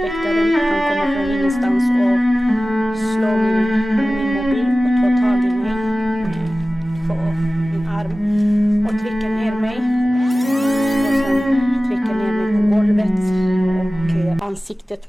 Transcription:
0.09 E4
0.57 D4
1.02 C#4
1.52 B3
2.49 A3
2.97 A3
3.98 C#4
4.51 B3
5.64 A3
6.25 E3
8.15 G#3
8.85 A3
9.72 B3
10.45 A2 C#4
11.52 B3
12.02 A3
12.50 G#3
12.97 F#3
13.90 E3

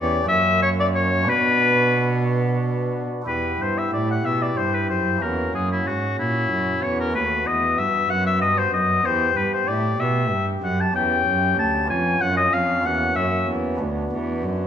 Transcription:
Already playing: E2 C#4 G4 D5
0.24 F#2 A#3 C#4 F#4
0.28 F#2 E5
0.62 C#5
0.80 D5
0.95 C#5
1.23 B3 D4 F#4
1.27 B2 B4
3.23 E2 B3 E4 G4
3.27 E2 B4
3.59 G2 C5
3.78 E5
3.91 A2 D5
4.11 F#5
4.24 B2 E5
4.42 D5
4.57 G2 C5
4.74 B4
4.89 F#2 C5
5.18 E2 A#3 C#4 F#4 A#4
5.22 E2
5.53 F#2 G#4
5.72 E4
5.86 G#2 F#4
6.18 A#2 E4
6.50 F#2
6.82 E2 C#5
7.00 A#4
7.11 D#2 A3 B3 F#4 B4
7.16 D#2
7.47 E2 D#5
7.78 G2 E5
8.09 F#2 F#5
8.26 E5
8.41 G2 D#5
8.58 C5
8.72 F#2 D#5
9.04 E2 B3 G4 C5
9.36 G2 B4
9.53 C5
9.67 A2 D5
9.98 B2 E5
10.30 G2
10.62 F#2 F#5
10.80 A5
10.92 E2 C#4 G4 G5
11.27 F#2
11.58 D2 A5
11.85 B3 C#4 F4
11.89 F2 G#5
12.21 F#2 F#5
12.37 D#5
12.53 F2 F5
12.82 E2 A#3 C#4 F#4 F#5
12.86 E2
13.16 F#2 E5
13.48 E2
13.76 D2 B3 D4 F#4
13.80 D2
14.12 E2
14.44 F#2

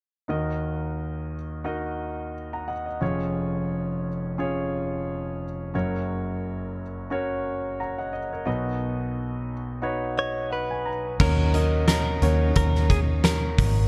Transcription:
0.28 D#2 D#3 D#4 F#4 A#4 D#5
1.64 D#4 F#4 A#4 D#5
2.53 F#5 A#5
2.68 D#5 F#5
2.86 D#5
3.01 F1 F2 C#4 F4 G#4 C#5
4.38 C#4 F4 G#4 C#5
5.74 F#1 F#2 C#4 F#4 A#4 C#5
7.10 C#4 F#4 A#4 C#5
7.80 F#5 A#5
7.98 D#5 F#5
8.13 D#5
8.33 A#4 C#5
8.45 B1 B2 D#4 F#4 B4 D#5
9.82 D#4 F#4 B4 C#5
10.17 C#5 D#5
10.51 B4 F#5
10.71 G#5
10.86 A#5
11.20 D#2 A#2 C#3 D#3 F#3 C#4 D#4 F#4 A#4 C#5, kick, crash
11.53 C#4 D#4 F#4 A#4 D#5, closed hi-hat
11.88 A#4, snare, closed hi-hat
12.22 D#2 C#4 D#4 F#4 A#4 C#5, closed hi-hat
12.55 D#2 A#4, kick, closed hi-hat
12.75 snare
12.90 G#4, kick, closed hi-hat
13.24 A#4, snare, closed hi-hat
13.58 G#1, kick, open hi-hat

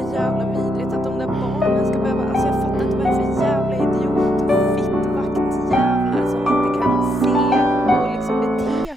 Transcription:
Already playing: C1 C2 C4 E4 G4 F#5
0.15 C1 C2 E5
0.55 C4 E4 G4
0.91 C4 E4 G4
1.28 C1 C2
1.62 A3 C4 D#5
1.66 G4
2.01 A3 C4 G4
2.34 C1 C2 G5
2.73 A3 C4 G4
3.05 A3 C4 G4 F#5
3.37 C1 C2 E5
3.79 A3 D4 F#4
4.16 A3 D4 F#4
4.49 C1 C2 D5
4.92 A3 D4 F#4
5.35 A3 D4 F#4
5.71 B1 G5
5.76 B2
6.13 B3 D4 G4
6.46 B3 D4 G4 D6
6.82 B1 B2 B5
7.21 B3 D4 G4
7.35 A5
7.52 B3 D4 G4 G5
7.86 A2 F#5
7.91 A1
8.29 C4 A4
8.66 C4 A4

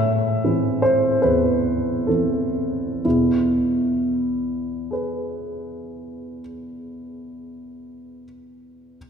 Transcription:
Already playing: A2 E5
0.44 E3 C4 E4
0.82 C5
1.22 E2 B4
2.07 E3 C4 E4 A4
3.05 E2 B2 E4
4.91 G#4 B4

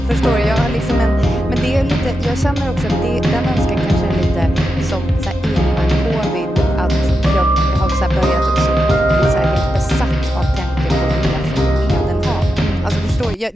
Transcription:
Already playing: C2 C3 A#3 C4 C5 D#5
0.11 snare
0.23 C3 A#3 D#5, snare, closed hi-hat
0.44 snare
0.56 G1, snare, closed hi-hat
0.77 snare
0.90 C2 C3 A#3 D#5, closed hi-hat
1.23 F1 F3 D#4 G#4, kick, closed hi-hat
1.56 snare, closed hi-hat
1.76 kick
1.90 snare, closed hi-hat
2.23 snare, closed hi-hat
2.42 kick
2.56 F1, closed hi-hat
2.77 snare
2.90 F3 D#4 G#4, closed hi-hat
3.23 snare, closed hi-hat
3.44 snare
3.56 F3 D#4 G#4, kick, closed hi-hat
3.77 snare
3.90 F1 F3 D#4 G#4, kick, closed hi-hat
4.10 snare
4.23 kick, closed hi-hat
4.42 kick
4.56 snare, closed hi-hat
4.77 snare
4.89 closed hi-hat
5.09 kick
5.23 closed hi-hat
5.44 snare
5.56 C2 F3 D#4 G#4, snare, closed hi-hat
5.76 C2, snare
5.89 snare, closed hi-hat
6.10 snare
6.22 F3 D#4 G#4, closed hi-hat
6.56 C2 C3 A#3 D#4, kick, closed hi-hat, tambourine
6.90 snare, closed hi-hat, tambourine
7.08 kick, tambourine
7.23 D5, snare, closed hi-hat, tambourine
7.56 snare, closed hi-hat, tambourine
7.75 kick, tambourine
7.89 C5, closed hi-hat, tambourine
8.11 snare
8.22 C3 A#3 D#5, closed hi-hat, tambourine
8.42 tambourine
8.56 snare, closed hi-hat, tambourine
8.77 snare
8.89 C3 A#3 D#5 F5, kick, closed hi-hat, tambourine
9.09 snare, tambourine
9.22 C2 C3 A#3 D#5 G5, kick, closed hi-hat, tambourine
9.44 snare
9.56 kick, closed hi-hat, tambourine
9.75 kick, tambourine
9.89 snare, closed hi-hat, tambourine
10.11 snare
10.23 closed hi-hat, tambourine
10.42 kick, tambourine
10.56 closed hi-hat, tambourine
10.77 snare
10.90 C3 A#3 D#5, snare, closed hi-hat, tambourine
11.09 snare, tambourine
11.23 G1, snare, closed hi-hat, tambourine
11.44 snare
11.56 C2 C3 A#3 D#5, closed hi-hat, tambourine
11.76 tambourine
11.89 F1 F3 D#4 G#4, kick, closed hi-hat, tambourine
12.23 snare, closed hi-hat, tambourine
12.42 kick, tambourine
12.56 snare, closed hi-hat, tambourine
12.90 snare, closed hi-hat, tambourine
13.09 kick, tambourine
13.23 F1, closed hi-hat, tambourine

